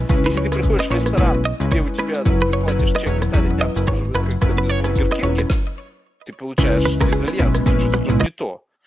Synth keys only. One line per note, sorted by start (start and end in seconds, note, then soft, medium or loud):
0.09 0.48 G#3 medium
0.09 0.48 C#4 medium
0.09 0.48 E4 medium
0.09 0.49 B4 medium
0.52 0.87 G#3 medium
0.52 0.88 C#4 medium
0.52 0.88 E4 medium
0.52 0.88 B4 medium
0.90 1.15 G#3 medium
0.90 1.16 C#4 medium
0.90 1.16 E4 medium
0.90 1.16 B4 medium
1.17 1.39 G#3 medium
1.17 1.39 C#4 medium
1.17 1.39 E4 medium
1.17 1.39 B4 loud
1.60 1.96 G#3 medium
1.60 1.96 C#4 medium
1.60 1.96 E4 medium
1.60 1.96 B4 medium
1.98 2.24 G#3 medium
1.98 2.24 C#4 medium
1.98 2.24 E4 medium
1.98 2.24 B4 medium
2.25 2.64 F#3 medium
2.25 2.64 C#4 medium
2.25 2.65 E4 medium
2.25 2.65 B4 medium
2.68 3.04 F#3 medium
2.68 3.04 C#4 medium
2.68 3.04 E4 medium
2.68 3.04 B4 medium
3.06 3.32 F#3 medium
3.06 3.32 C#4 medium
3.06 3.32 E4 medium
3.06 3.32 B4 medium
3.33 3.72 F#3 medium
3.33 3.72 C#4 medium
3.33 3.73 E4 medium
3.33 3.73 B4 loud
3.76 3.95 F#3 medium
3.76 3.95 C#4 medium
3.76 3.95 E4 medium
3.76 3.96 B4 medium
4.14 4.36 F#3 medium
4.14 4.36 C#4 medium
4.14 4.36 E4 medium
4.14 4.36 B4 medium
4.41 4.80 F#3 medium
4.41 4.81 C#4 medium
4.41 4.81 E4 medium
4.41 4.81 B4 medium
4.84 5.20 F#3 medium
4.84 5.20 C#4 medium
4.84 5.20 E4 medium
4.84 5.20 B4 medium
5.22 5.48 F#3 medium
5.22 5.48 C#4 medium
5.22 5.48 E4 medium
5.22 5.48 B4 medium
6.58 6.97 G#3 medium
6.58 6.97 C#4 medium
6.58 6.97 E4 medium
6.58 6.97 B4 medium
7.00 7.36 G#3 medium
7.00 7.36 C#4 medium
7.00 7.36 E4 medium
7.00 7.36 B4 medium
7.39 7.64 G#3 medium
7.39 7.64 C#4 medium
7.39 7.64 E4 medium
7.39 7.64 B4 medium
7.66 8.05 G#3 medium
7.66 8.05 C#4 medium
7.66 8.05 E4 medium
7.66 8.05 B4 medium
8.08 8.26 G#3 medium
8.08 8.26 C#4 medium
8.08 8.26 E4 medium
8.08 8.26 B4 medium